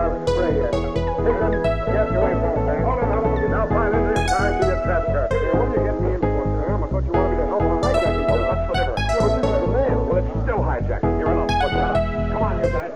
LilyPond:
<<
  \new Staff \with { instrumentName = "Analog polysynth" } { \time 4/4 \key e \major \tempo 4 = 131 r8 b'4 cis''8 b'4. e''8~ | e''2. r4 | r4 gis''16 fis''8. e''4. c''8~ | c''4 r2. |
r4 d''16 e''8. e''4 fis''8 gis''16 e''16 | e''8 cis''4 r2 r8 | r4 gis''16 fis''8. e''4. c''8 | }
  \new Staff \with { instrumentName = "Grand piano" } { \time 4/4 \key e \major <b e' gis'>8 r16 <b e' b'>8 r16 <b e' gis'>8. r16 <b e' gis'>16 r16 <b e' gis'>8. r16 | <b cis' a'>8 r16 <b cis' a'>8 r16 <b cis' a'>8. r16 <b cis' a'>16 r16 <b cis' a'>8. r16 | <b e' gis'>16 r16 <b e' gis'>8. r16 <b e' gis'>4. r4 | <bis dis' gis'>16 r16 <bis dis' gis'>8. r16 <bis dis' gis'>4. r8 <b e' gis'>8~ |
<b e' gis'>16 r16 <b e' gis'>8. r16 <b e' gis'>4. r4 | <b cis' a'>16 r16 <b cis' a'>8. r16 <b cis' a'>4. r4 | <b e' gis'>16 r16 <b e' gis'>8. r16 <b e' gis'>4. r4 | }
  \new Staff \with { instrumentName = "String machine" } { \clef bass \time 4/4 \key e \major r1 | r1 | r1 | r1 |
r1 | r1 | <b, e gis e' gis'>1 | }
  \new Staff \with { instrumentName = "Synth pluck" } { \clef bass \time 4/4 \key e \major e16 r16 e16 r8 gis'16 e16 e''16 e16 gis''16 e16 b''16 e16 gis'''16 e16 r16 | e16 r16 e16 r8 a'16 e16 e''16 e16 b''16 e16 cis'''16 e16 a'''16 e16 r16 | r1 | r1 |
r1 | r1 | r1 | }
  \new Staff \with { instrumentName = "FM bass" } { \clef bass \time 4/4 \key e \major e,,8 e,,8 e,,8 e,,8 e,,8 e,,8 e,,8 gis,,8 | a,,8 a,,8 a,,8 a,,8 a,,8 a,,8 b,,8 fis,,8 | e,,8 e,,8 e,,8 e,,8 e,,8 e,,8 fis,,8 fis,,8 | gis,,8 gis,,8 gis,,8 gis,,8 gis,,8 gis,,8 bis,,8 e,,8~ |
e,,8 e,,8 e,,8 e,,8 e,,8 e,,8 e,,8 gis,,8 | a,,8 a,,8 a,,8 a,,8 a,,8 a,,8 b,,8 fis,,8 | e,,8 e,,8 e,,8 e,,8 e,,8 e,,8 fis,,8 fis,,8 | }
>>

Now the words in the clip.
I'll spray you. Take them gats away from him, Frank. Hold on, Adam. I'll get Now pile into this car and keep your trap shut. Hey, what are you getting me in for, Sam? I thought you wanted me to help on a hijacking Well, job. what's the difference? Yeah, but this is the mail. Well, it's still hijacking. You're in on it, so shut up. Come on, you guys.